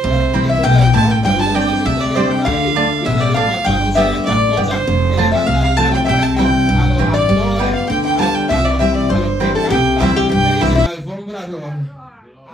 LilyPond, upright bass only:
\new Staff \with { instrumentName = "Upright bass" } { \clef bass \time 4/4 \key c \major \tempo 4 = 199 c,4 c,4 b,,4 a,,4 | g,,2 d,2 | d,2 a,,2 | g,,2 a,,4 g,,4 |
f,,2 c,2 | c,2 b,,4 a,,4 | g,,2 d,2 | c,2 g,,2 |
c,4 d,4 c,4 b,,4 | }